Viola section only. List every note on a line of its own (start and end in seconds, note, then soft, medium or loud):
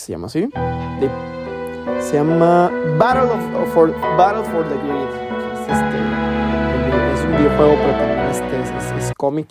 1.47 2.10 B3 soft
1.47 2.10 G4 soft
2.29 2.92 B3 soft
2.29 2.92 G4 soft
4.04 4.68 A3 soft
4.04 4.68 F#4 soft
4.89 5.51 A3 soft
4.89 5.51 F#4 medium
5.71 7.30 B3 soft
5.71 7.30 E4 soft
7.33 8.20 A3 soft
7.33 8.19 E4 medium
8.21 9.14 F#3 soft
8.21 9.14 D#4 soft